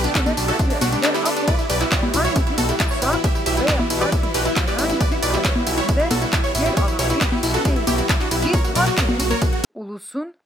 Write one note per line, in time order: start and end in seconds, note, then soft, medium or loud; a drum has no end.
0.04 0.12 D4 medium
0.04 closed hi-hat medium
0.04 tambourine soft
0.15 0.31 D3 medium
0.15 0.31 A3 medium
0.15 0.31 B3 medium
0.15 0.23 F#4 medium
0.15 0.31 G4 medium
0.15 0.23 A4 loud
0.15 kick loud
0.15 clap loud
0.15 closed hi-hat medium
0.15 tambourine soft
0.26 0.34 D4 medium
0.26 closed hi-hat soft
0.26 tambourine soft
0.26 high conga medium
0.37 0.51 B1 loud
0.37 0.53 D3 medium
0.37 0.53 A3 medium
0.37 0.53 B3 medium
0.37 0.45 D4 medium
0.37 0.53 G4 medium
0.37 open hi-hat loud
0.37 tambourine medium
0.48 0.56 F#4 medium
0.48 0.56 A4 medium
0.48 closed hi-hat medium
0.48 tambourine soft
0.59 0.75 D3 medium
0.59 0.75 A3 medium
0.59 0.75 B3 medium
0.59 0.67 D4 medium
0.59 0.75 G4 medium
0.59 kick loud
0.59 closed hi-hat medium
0.59 tambourine soft
0.70 0.78 D4 medium
0.70 open hi-hat medium
0.70 tambourine soft
0.81 0.95 B1 loud
0.81 0.97 D3 medium
0.81 0.97 A3 medium
0.81 0.97 B3 medium
0.81 0.89 D4 medium
0.81 0.89 F#4 loud
0.81 0.97 G4 medium
0.81 open hi-hat loud
0.81 tambourine medium
0.81 high conga medium
0.92 1.00 D4 medium
0.92 closed hi-hat medium
0.92 tambourine soft
1.03 1.19 D3 medium
1.03 1.19 A3 medium
1.03 1.19 B3 medium
1.03 1.11 D4 medium
1.03 1.19 G4 medium
1.03 clap loud
1.03 closed hi-hat medium
1.03 tambourine soft
1.14 1.22 G3 medium
1.14 1.22 E4 medium
1.14 clap soft
1.14 closed hi-hat soft
1.14 tambourine soft
1.25 1.41 D3 medium
1.25 1.41 A3 medium
1.25 1.41 B3 medium
1.25 1.33 D4 medium
1.25 1.41 G4 medium
1.25 open hi-hat loud
1.25 tambourine medium
1.36 1.44 D4 medium
1.36 closed hi-hat medium
1.36 tambourine soft
1.47 1.63 E3 medium
1.47 1.63 G3 loud
1.47 1.63 B3 medium
1.47 1.51 E4 medium
1.47 1.63 F#4 medium
1.47 1.55 B4 medium
1.47 1.55 D5 loud
1.47 kick loud
1.47 closed hi-hat medium
1.47 ride medium
1.47 tambourine soft
1.59 1.66 E4 medium
1.59 1.67 E4 medium
1.59 tambourine soft
1.69 1.83 B1 loud
1.69 1.85 E3 loud
1.69 1.85 G3 medium
1.69 1.85 B3 medium
1.69 1.85 F#4 medium
1.69 1.75 G4 medium
1.69 1.78 B4 medium
1.69 1.77 D5 medium
1.69 open hi-hat loud
1.69 ride medium
1.69 tambourine medium
1.80 1.88 E4 medium
1.80 1.89 E4 medium
1.80 1.84 E4 medium
1.80 clap soft
1.80 closed hi-hat medium
1.80 tambourine soft
1.92 2.07 E3 medium
1.92 2.07 G3 medium
1.92 2.07 B3 medium
1.92 2.00 E4 medium
1.92 2.07 F#4 medium
1.92 2.00 C#5 loud
1.92 2.00 C#5 medium
1.92 kick loud
1.92 clap loud
1.92 closed hi-hat medium
1.92 ride medium
1.92 tambourine soft
2.03 2.11 E4 medium
2.03 2.08 G4 medium
2.03 high conga medium
2.14 2.28 B1 loud
2.14 2.29 E3 medium
2.14 2.29 G3 medium
2.14 2.29 B3 medium
2.14 2.22 E4 medium
2.14 2.17 E4 medium
2.14 2.29 F#4 medium
2.14 open hi-hat loud
2.14 ride medium
2.14 tambourine medium
2.25 2.33 E4 medium
2.25 2.33 C#5 medium
2.25 closed hi-hat medium
2.25 tambourine soft
2.36 2.51 E3 medium
2.36 2.51 G3 medium
2.36 2.51 B3 medium
2.36 2.44 E4 medium
2.36 2.51 F#4 medium
2.36 2.41 G4 medium
2.36 kick loud
2.36 closed hi-hat medium
2.36 ride medium
2.36 tambourine soft
2.47 2.55 E4 medium
2.47 2.50 E4 medium
2.47 closed hi-hat soft
2.58 2.72 B1 loud
2.58 2.73 E3 medium
2.58 2.73 G3 medium
2.58 2.73 B3 medium
2.58 2.66 F#4 medium
2.58 2.73 F#4 medium
2.58 2.66 A4 loud
2.58 2.66 A4 medium
2.58 open hi-hat loud
2.58 ride medium
2.58 tambourine medium
2.58 high conga medium
2.69 2.77 E4 medium
2.69 2.75 G4 medium
2.69 closed hi-hat medium
2.69 tambourine soft
2.80 2.96 E3 medium
2.80 2.95 G3 medium
2.80 2.95 B3 medium
2.80 2.88 E4 medium
2.80 2.83 E4 medium
2.80 2.95 F#4 medium
2.80 kick loud
2.80 clap loud
2.80 closed hi-hat medium
2.80 ride medium
2.80 tambourine soft
2.91 2.99 E4 medium
2.91 2.99 C#5 medium
2.91 tambourine soft
3.02 3.16 A1 medium
3.02 3.18 E3 medium
3.02 3.18 G3 medium
3.02 3.18 B3 medium
3.02 3.10 E4 medium
3.02 3.17 F#4 medium
3.02 3.08 G4 medium
3.02 open hi-hat loud
3.02 ride medium
3.02 tambourine medium
3.13 3.21 E4 medium
3.13 3.16 E4 medium
3.13 closed hi-hat medium
3.13 tambourine soft
3.24 3.40 E3 loud
3.24 3.39 G3 medium
3.24 3.40 B3 medium
3.24 3.40 F#4 medium
3.24 3.32 G4 medium
3.24 3.32 E5 loud
3.24 kick loud
3.24 closed hi-hat medium
3.24 ride medium
3.24 tambourine soft
3.35 3.43 E4 medium
3.35 3.41 G4 medium
3.35 tambourine soft
3.46 3.60 B1 loud
3.46 3.62 E3 loud
3.46 3.62 G3 medium
3.46 3.62 B3 medium
3.46 3.49 E4 medium
3.46 3.62 F#4 loud
3.46 3.54 G4 medium
3.46 3.54 E5 medium
3.46 open hi-hat loud
3.46 ride medium
3.46 tambourine medium
3.57 3.65 E4 medium
3.57 closed hi-hat medium
3.57 tambourine soft
3.68 3.84 E3 medium
3.68 3.84 G3 medium
3.68 3.84 B3 medium
3.68 3.84 F#4 medium
3.68 3.74 G4 medium
3.68 3.76 B4 medium
3.68 3.76 D5 loud
3.68 kick loud
3.68 clap loud
3.68 closed hi-hat medium
3.68 ride medium
3.68 tambourine soft
3.79 3.87 E4 medium
3.79 3.83 E4 medium
3.79 high conga medium
3.90 4.04 B1 loud
3.90 4.06 E3 medium
3.90 4.06 G3 medium
3.90 4.06 B3 loud
3.90 3.98 E4 medium
3.90 4.06 F#4 medium
3.90 open hi-hat loud
3.90 ride medium
3.90 tambourine medium
4.01 4.07 G4 medium
4.01 4.09 B4 medium
4.01 4.09 D5 medium
4.01 closed hi-hat medium
4.01 tambourine soft
4.12 4.28 E3 medium
4.12 4.28 G3 medium
4.12 4.28 B3 loud
4.12 4.20 E4 medium
4.12 4.16 E4 medium
4.12 4.20 E4 medium
4.12 4.28 F#4 medium
4.12 kick loud
4.12 closed hi-hat medium
4.12 ride medium
4.12 tambourine soft
4.23 4.31 E4 medium
4.23 closed hi-hat soft
4.34 4.48 B1 loud
4.34 4.50 E3 medium
4.34 4.50 G3 medium
4.34 4.50 B3 medium
4.34 4.50 F#4 medium
4.34 4.40 G4 medium
4.34 4.42 G4 medium
4.34 4.42 B4 medium
4.34 4.42 B4 loud
4.34 open hi-hat loud
4.34 ride medium
4.34 tambourine medium
4.45 4.53 E4 medium
4.45 4.49 E4 medium
4.45 4.53 E4 medium
4.45 closed hi-hat medium
4.45 tambourine soft
4.56 4.72 E3 medium
4.56 4.72 G3 medium
4.56 4.72 B3 medium
4.56 4.64 E4 medium
4.56 4.72 F#4 medium
4.56 kick loud
4.56 clap loud
4.56 closed hi-hat medium
4.56 ride medium
4.56 tambourine soft
4.67 4.73 G4 medium
4.67 4.75 B4 medium
4.67 4.75 D5 medium
4.67 clap soft
4.67 tambourine soft
4.78 4.92 A1 medium
4.78 4.94 E3 medium
4.78 4.94 G3 medium
4.78 4.94 B3 medium
4.78 4.86 E4 medium
4.78 4.82 E4 medium
4.78 4.86 E4 medium
4.78 4.94 F#4 medium
4.78 open hi-hat loud
4.78 ride medium
4.78 tambourine medium
4.89 4.97 E4 medium
4.89 closed hi-hat medium
4.89 tambourine soft
5.00 5.16 E3 medium
5.00 5.16 G3 medium
5.00 5.16 B3 medium
5.00 5.16 F#4 medium
5.00 5.06 G4 medium
5.00 5.08 B4 medium
5.00 5.08 D5 medium
5.00 5.08 D5 loud
5.00 kick loud
5.00 closed hi-hat medium
5.00 ride medium
5.00 tambourine soft
5.11 5.19 E4 medium
5.11 5.15 E4 medium
5.11 tambourine soft
5.22 5.36 B1 loud
5.22 5.38 E3 medium
5.22 5.38 G3 medium
5.22 5.38 B3 medium
5.22 5.38 F#4 medium
5.22 5.30 B4 medium
5.22 5.30 D5 medium
5.22 open hi-hat loud
5.22 ride medium
5.22 tambourine medium
5.33 5.41 E4 medium
5.33 5.39 G4 medium
5.33 clap soft
5.33 closed hi-hat medium
5.33 tambourine soft
5.44 5.60 E3 medium
5.44 5.60 G3 medium
5.44 5.60 B3 medium
5.44 5.52 E4 medium
5.44 5.48 E4 medium
5.44 5.60 F#4 medium
5.44 5.52 C#5 loud
5.44 5.52 C#5 medium
5.44 kick loud
5.44 clap loud
5.44 closed hi-hat medium
5.44 ride medium
5.44 tambourine soft
5.55 5.63 E4 medium
5.55 high conga medium
5.67 5.80 B1 loud
5.67 5.82 E3 medium
5.67 5.82 G3 medium
5.67 5.82 B3 medium
5.67 5.74 E4 medium
5.67 5.82 F#4 medium
5.67 5.72 G4 medium
5.67 open hi-hat loud
5.67 ride medium
5.67 tambourine medium
5.77 5.85 E4 medium
5.77 5.81 E4 medium
5.77 5.85 C#5 medium
5.77 5.86 C#5 medium
5.77 closed hi-hat medium
5.77 tambourine soft
5.88 6.04 E3 medium
5.88 6.04 G3 loud
5.88 6.04 B3 medium
5.88 5.96 E4 medium
5.88 5.97 E4 medium
5.88 6.04 F#4 medium
5.88 kick loud
5.88 closed hi-hat medium
5.88 ride medium
5.88 tambourine soft
5.99 6.08 E4 medium
5.99 6.05 G4 medium
5.99 closed hi-hat soft
6.10 6.25 B1 loud
6.10 6.26 E3 loud
6.10 6.26 G3 medium
6.10 6.26 B3 medium
6.10 6.14 E4 medium
6.10 6.19 F#4 medium
6.10 6.26 F#4 medium
6.10 6.19 A4 loud
6.10 open hi-hat loud
6.10 ride medium
6.10 tambourine medium
6.10 high conga medium
6.21 6.30 E4 medium
6.21 closed hi-hat soft
6.21 tambourine soft
6.33 6.48 E3 medium
6.33 6.48 G3 medium
6.33 6.48 B3 medium
6.33 6.41 E4 medium
6.33 6.48 F#4 medium
6.33 6.38 G4 medium
6.33 kick loud
6.33 clap loud
6.33 closed hi-hat medium
6.33 ride medium
6.33 tambourine soft
6.44 6.52 E4 medium
6.44 6.47 E4 medium
6.44 6.52 C#5 medium
6.44 tambourine soft
6.55 6.69 A1 loud
6.55 6.70 E3 medium
6.55 6.70 G3 medium
6.55 6.70 B3 medium
6.55 6.63 E4 medium
6.55 6.70 F#4 medium
6.55 open hi-hat loud
6.55 ride medium
6.55 tambourine medium
6.66 6.74 E4 medium
6.66 6.71 G4 medium
6.66 closed hi-hat medium
6.66 tambourine soft
6.77 6.92 E3 medium
6.77 6.92 G3 medium
6.77 6.92 B3 loud
6.77 6.85 E4 medium
6.77 6.80 E4 medium
6.77 6.92 F#4 medium
6.77 6.85 C#5 loud
6.77 kick loud
6.77 closed hi-hat medium
6.77 ride medium
6.77 tambourine soft
6.88 6.96 E4 medium
6.88 closed hi-hat soft
6.88 tambourine soft
6.99 7.13 B1 loud
6.99 7.14 E3 medium
6.99 7.14 G3 medium
6.99 7.14 B3 medium
6.99 7.07 E4 medium
6.99 7.14 F#4 loud
6.99 7.05 G4 medium
6.99 7.07 C#5 medium
6.99 open hi-hat loud
6.99 ride medium
6.99 tambourine medium
7.10 7.13 E4 medium
7.10 7.18 E4 medium
7.10 closed hi-hat medium
7.10 tambourine soft
7.21 7.36 E3 medium
7.21 7.36 G3 medium
7.21 7.36 B3 medium
7.21 7.36 F#4 medium
7.21 7.29 G4 medium
7.21 7.29 B4 medium
7.21 7.29 B4 loud
7.21 kick loud
7.21 clap loud
7.21 closed hi-hat medium
7.21 ride medium
7.21 tambourine soft
7.32 7.40 E4 medium
7.32 7.38 G4 medium
7.32 high conga medium
7.43 7.57 B1 loud
7.43 7.59 E3 medium
7.43 7.59 G3 medium
7.43 7.59 B3 medium
7.43 7.51 E4 medium
7.43 7.46 E4 medium
7.43 7.51 E4 medium
7.43 7.59 F#4 medium
7.43 open hi-hat loud
7.43 ride medium
7.43 tambourine medium
7.54 7.62 F#4 medium
7.54 7.62 A4 medium
7.54 closed hi-hat soft
7.54 tambourine soft
7.65 7.81 E3 loud
7.65 7.81 G3 medium
7.65 7.81 B3 loud
7.65 7.73 E4 medium
7.65 7.81 F#4 medium
7.65 7.71 G4 medium
7.65 kick loud
7.65 closed hi-hat medium
7.65 ride medium
7.65 tambourine soft
7.76 7.84 E4 medium
7.76 7.80 E4 medium
7.76 closed hi-hat soft
7.87 8.01 B1 loud
7.87 8.03 E3 medium
7.87 8.03 G3 medium
7.87 8.03 B3 medium
7.87 7.95 E4 medium
7.87 8.03 F#4 medium
7.87 7.95 G4 loud
7.87 open hi-hat loud
7.87 ride medium
7.87 tambourine medium
7.87 high conga medium
7.98 8.06 E4 medium
7.98 8.04 G4 medium
7.98 closed hi-hat medium
7.98 tambourine soft
8.09 8.25 E3 medium
8.09 8.25 G3 medium
8.09 8.25 B3 medium
8.09 8.17 E4 medium
8.09 8.13 E4 medium
8.09 8.17 E4 medium
8.09 8.25 F#4 medium
8.09 kick loud
8.09 clap loud
8.09 closed hi-hat medium
8.09 ride medium
8.09 tambourine soft
8.20 8.28 D4 medium
8.20 8.28 F#4 loud
8.20 8.28 F#4 medium
8.20 clap soft
8.20 tambourine soft
8.31 8.45 B1 medium
8.31 8.47 E3 medium
8.31 8.47 G3 medium
8.31 8.47 B3 medium
8.31 8.39 E4 medium
8.31 8.47 F#4 medium
8.31 8.37 G4 medium
8.31 open hi-hat loud
8.31 ride medium
8.31 tambourine medium
8.42 8.50 E4 medium
8.42 8.46 E4 medium
8.42 8.50 E4 medium
8.42 closed hi-hat soft
8.42 tambourine soft
8.53 8.69 C#3 medium
8.53 8.69 F#3 medium
8.53 8.69 A#3 medium
8.53 8.69 F#4 medium
8.53 8.61 A#4 medium
8.53 8.61 C#5 loud
8.53 kick loud
8.53 closed hi-hat medium
8.53 ride medium
8.53 tambourine soft
8.64 8.70 A#3 medium
8.64 8.72 F#4 medium
8.64 tambourine soft
8.75 8.89 B1 loud
8.75 8.91 C#3 loud
8.75 8.91 F#3 loud
8.75 8.79 F#3 medium
8.75 8.91 A#3 medium
8.75 8.91 F#4 medium
8.75 8.83 A#4 medium
8.75 8.83 D5 medium
8.75 open hi-hat loud
8.75 ride medium
8.75 tambourine medium
8.86 8.94 F#4 medium
8.86 clap soft
8.86 closed hi-hat medium
8.86 tambourine soft
8.97 9.13 C#3 medium
8.97 9.13 F#3 medium
8.97 9.13 A#3 medium
8.97 9.03 A#3 medium
8.97 9.13 F#4 medium
8.97 9.05 A#4 medium
8.97 9.05 C#5 loud
8.97 9.05 C#5 medium
8.97 kick loud
8.97 clap loud
8.97 closed hi-hat medium
8.97 ride medium
8.97 tambourine soft
9.08 9.12 F#3 medium
9.08 9.16 F#4 medium
9.08 high conga medium
9.19 9.33 B1 loud
9.19 9.35 C#3 medium
9.19 9.35 F#3 medium
9.19 9.35 A#3 medium
9.19 9.27 F#4 medium
9.19 9.35 F#4 medium
9.19 open hi-hat loud
9.19 ride medium
9.19 tambourine medium
9.30 9.36 A#3 medium
9.30 9.38 A#4 medium
9.30 9.38 C#5 medium
9.30 9.39 C#5 loud
9.30 closed hi-hat soft
9.30 tambourine soft
9.41 9.57 C#3 loud
9.41 9.57 F#3 medium
9.41 9.45 F#3 medium
9.41 9.57 A#3 loud
9.41 9.49 F#4 medium
9.41 9.57 F#4 loud
9.41 kick loud
9.41 closed hi-hat medium
9.41 ride medium
9.41 tambourine soft
9.53 9.61 F#4 medium
9.53 closed hi-hat soft